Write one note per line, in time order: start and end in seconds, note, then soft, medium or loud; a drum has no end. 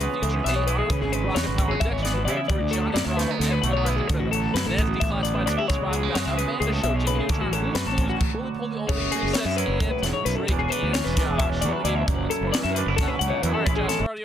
0.00 0.23 C#3 medium
0.00 0.23 E3 medium
0.00 0.88 G#3 soft
0.00 0.46 B3 medium
0.00 0.68 F#4 medium
0.00 0.22 B4 medium
0.00 closed hi-hat medium
0.22 0.40 C#2 medium
0.22 1.42 E3 medium
0.22 0.34 A4 medium
0.22 closed hi-hat medium
0.34 0.45 B4 medium
0.44 0.81 B1 medium
0.44 0.94 B3 medium
0.44 0.56 E5 medium
0.44 snare soft
0.44 closed hi-hat medium
0.56 0.67 C#5 medium
0.67 1.38 E4 medium
0.67 0.78 B4 medium
0.67 closed hi-hat medium
0.78 0.90 G#4 medium
0.90 0.99 C#3 medium
0.90 1.81 C#3 medium
0.90 1.01 B4 medium
0.90 kick medium
0.90 closed hi-hat medium
1.01 1.28 G#1 medium
1.01 1.12 G#4 medium
1.12 2.47 G#3 soft
1.12 1.35 B4 medium
1.12 closed hi-hat medium
1.35 1.44 E2 medium
1.35 2.28 F#4 medium
1.35 1.47 C#5 medium
1.35 snare medium
1.35 closed hi-hat medium
1.47 1.74 G#1 medium
1.47 1.69 B4 medium
1.58 1.71 A3 medium
1.58 kick medium
1.58 closed hi-hat medium
1.68 2.04 B3 soft
1.68 1.80 G#4 medium
1.80 2.27 G#1 medium
1.80 2.53 E3 medium
1.80 1.91 E5 medium
1.80 kick medium
1.80 closed hi-hat medium
1.91 2.02 C#5 medium
2.03 3.18 B3 medium
2.03 2.14 D5 medium
2.03 snare soft
2.03 closed hi-hat medium
2.14 2.25 B4 medium
2.25 2.35 C#3 medium
2.25 2.53 E4 medium
2.25 2.37 D5 medium
2.25 closed hi-hat medium
2.37 2.48 E5 medium
2.48 4.09 D2 medium
2.48 2.59 D2 medium
2.48 2.72 D5 medium
2.48 kick medium
2.48 closed hi-hat medium
2.60 2.87 D2 medium
2.71 4.32 F#3 medium
2.71 2.94 A4 medium
2.71 closed hi-hat medium
2.94 3.04 F#2 medium
2.94 3.87 E4 medium
2.94 3.05 D5 medium
2.94 snare medium
2.94 closed hi-hat medium
3.05 3.24 D2 medium
3.05 3.17 E5 medium
3.17 3.31 A3 soft
3.17 3.39 B4 medium
3.17 snare soft
3.17 closed hi-hat soft
3.31 3.63 B3 soft
3.39 3.58 D2 medium
3.39 5.01 D3 medium
3.39 3.51 A4 medium
3.39 snare soft
3.39 closed hi-hat medium
3.51 3.63 B4 medium
3.62 3.99 B1 medium
3.62 3.76 A3 medium
3.62 3.73 F#5 medium
3.62 closed hi-hat soft
3.73 4.10 B3 soft
3.73 3.85 C#5 medium
3.85 4.13 E4 medium
3.85 3.96 B4 medium
3.85 closed hi-hat soft
3.96 4.08 G#4 medium
4.08 5.69 D2 medium
4.08 4.18 D3 medium
4.08 4.19 A4 medium
4.08 kick medium
4.08 closed hi-hat medium
4.20 4.47 A1 medium
4.20 4.31 F#4 medium
4.31 5.70 F#3 soft
4.31 4.54 A4 medium
4.31 closed hi-hat medium
4.54 4.64 F#2 medium
4.54 5.47 E4 soft
4.54 4.66 B4 medium
4.54 snare medium
4.54 closed hi-hat medium
4.66 4.93 A1 medium
4.66 4.88 A4 medium
4.78 5.23 B3 medium
4.78 kick medium
4.78 closed hi-hat medium
4.88 5.00 F#4 medium
5.00 5.47 A1 medium
5.00 5.70 D3 medium
5.00 5.11 E5 medium
5.00 kick medium
5.00 closed hi-hat medium
5.11 5.22 C#5 medium
5.23 5.67 B3 soft
5.23 5.34 D5 medium
5.23 closed hi-hat medium
5.34 5.45 B4 medium
5.46 5.56 D2 medium
5.46 5.58 D4 medium
5.46 5.57 D5 medium
5.46 closed hi-hat medium
5.58 5.69 E4 soft
5.58 5.68 E5 medium
5.68 5.78 C#2 medium
5.68 6.60 C#3 medium
5.68 7.27 E3 medium
5.68 5.90 G#3 medium
5.68 6.39 B3 medium
5.68 6.16 E4 medium
5.68 5.91 C#5 medium
5.68 kick medium
5.68 closed hi-hat medium
5.81 6.08 C#2 medium
5.91 6.03 F#3 medium
5.91 6.14 G#4 medium
5.91 closed hi-hat medium
6.03 7.29 G#3 soft
6.14 6.24 F#2 medium
6.14 7.27 F#4 medium
6.14 6.26 C#5 medium
6.14 snare medium
6.14 closed hi-hat medium
6.26 6.44 C#2 medium
6.26 6.37 E5 medium
6.37 7.27 B3 medium
6.37 6.60 B4 medium
6.37 closed hi-hat medium
6.60 6.78 C#2 medium
6.60 6.83 A2 medium
6.60 6.72 G#4 medium
6.60 closed hi-hat medium
6.72 6.83 A4 medium
6.83 7.19 B1 medium
6.83 7.06 B2 medium
6.83 6.96 E5 medium
6.83 closed hi-hat soft
6.96 7.06 C#5 medium
7.07 7.29 C#3 medium
7.07 7.18 B4 medium
7.07 closed hi-hat medium
7.18 7.30 G#4 medium
7.29 8.89 D2 medium
7.29 7.38 D2 medium
7.29 9.57 D3 medium
7.29 7.52 F#3 medium
7.29 7.98 C#4 soft
7.29 7.76 E4 medium
7.29 7.41 A4 medium
7.29 kick medium
7.29 closed hi-hat medium
7.40 7.67 A1 medium
7.40 7.53 F#4 medium
7.53 9.56 F#3 medium
7.53 7.75 A4 medium
7.53 closed hi-hat soft
7.75 7.84 F#2 medium
7.75 8.18 F#4 medium
7.75 7.86 B4 medium
7.75 snare medium
7.75 closed hi-hat medium
7.86 8.13 A1 medium
7.86 8.09 A4 medium
7.98 8.19 C#4 soft
7.98 kick medium
7.98 closed hi-hat medium
8.09 8.20 F#4 medium
8.20 kick medium
8.20 crash medium
8.89 9.07 F#1 medium
8.89 10.03 F#2 medium
8.89 10.46 B3 medium
8.89 9.11 C#5 medium
8.89 kick loud
8.89 crash loud
9.12 9.36 F#4 medium
9.12 9.34 G#4 medium
9.12 closed hi-hat medium
9.22 9.31 F#1 medium
9.34 9.58 E4 medium
9.34 9.45 C#5 medium
9.34 snare loud
9.34 closed hi-hat medium
9.45 9.63 F#2 medium
9.45 9.57 E5 medium
9.56 10.49 F#3 medium
9.56 10.51 E4 medium
9.56 9.80 B4 medium
9.56 closed hi-hat medium
9.68 9.86 F#1 medium
9.80 10.02 A2 medium
9.80 9.90 A4 medium
9.80 kick loud
9.80 closed hi-hat medium
9.91 10.02 B4 medium
10.02 10.11 E1 medium
10.02 10.26 G#2 medium
10.02 10.13 F#5 medium
10.02 snare soft
10.02 closed hi-hat medium
10.13 10.25 C#5 medium
10.25 10.34 B1 medium
10.25 10.48 F#2 medium
10.25 10.36 B4 medium
10.25 closed hi-hat medium
10.36 10.47 A4 medium
10.47 10.67 E1 medium
10.47 12.05 E2 medium
10.47 11.17 E3 medium
10.47 11.63 F#3 medium
10.47 10.94 C#4 medium
10.47 10.58 B4 medium
10.47 kick loud
10.47 closed hi-hat medium
10.51 10.71 D4 medium
10.59 10.70 G#4 medium
10.70 11.19 D4 medium
10.70 10.93 B4 medium
10.70 closed hi-hat medium
10.82 11.00 D2 medium
10.93 11.40 C#4 medium
10.93 11.05 C#5 medium
10.93 snare loud
10.93 closed hi-hat medium
11.04 11.14 E1 medium
11.04 11.27 B4 medium
11.17 12.11 E3 medium
11.17 11.86 D4 medium
11.17 kick medium
11.17 snare soft
11.17 closed hi-hat medium
11.27 11.64 E1 medium
11.27 11.39 G#4 medium
11.38 12.53 C#4 medium
11.38 11.50 E5 medium
11.38 kick medium
11.38 closed hi-hat medium
11.50 11.61 C#5 medium
11.61 11.71 E2 medium
11.61 12.07 F#3 medium
11.61 11.73 D5 medium
11.61 closed hi-hat medium
11.73 11.84 B4 medium
11.84 12.02 D2 medium
11.84 12.05 B2 medium
11.84 12.11 E4 medium
11.84 11.96 D5 medium
11.84 closed hi-hat medium
11.96 12.06 E5 medium
12.06 12.26 F#1 medium
12.06 13.43 F#2 medium
12.06 13.21 F#3 medium
12.06 12.29 D5 medium
12.06 kick loud
12.06 closed hi-hat medium
12.30 12.77 E4 medium
12.30 12.53 A4 medium
12.30 closed hi-hat medium
12.41 12.50 F#1 medium
12.52 13.00 C#4 medium
12.52 12.63 D5 medium
12.52 snare loud
12.52 closed hi-hat loud
12.63 12.82 F#2 medium
12.63 12.75 E5 medium
12.75 13.67 D3 medium
12.75 12.88 D4 medium
12.75 12.96 B4 medium
12.75 closed hi-hat medium
12.86 13.04 F#1 medium
12.86 13.44 E4 soft
12.96 13.08 A4 medium
12.96 kick medium
12.96 snare soft
12.96 closed hi-hat medium
13.00 13.69 C#4 medium
13.08 13.20 B4 medium
13.19 13.30 C#2 medium
13.19 13.67 F#3 medium
13.19 13.31 F#5 medium
13.19 closed hi-hat medium
13.30 13.42 C#5 medium
13.42 13.52 E2 medium
13.42 13.64 F#2 medium
13.42 13.70 E4 medium
13.42 13.54 B4 medium
13.42 closed hi-hat medium
13.54 13.65 A4 medium
13.66 13.85 A1 medium
13.66 14.06 A2 medium
13.66 14.06 E3 medium
13.66 14.06 G#3 medium
13.66 14.06 C#4 medium
13.66 13.76 B4 medium
13.66 kick loud
13.66 closed hi-hat medium
13.70 13.91 E4 medium
13.76 13.88 G#4 medium
13.88 14.06 E4 medium
13.88 14.06 A4 medium
13.88 snare soft
13.88 closed hi-hat medium
14.00 14.06 G#1 medium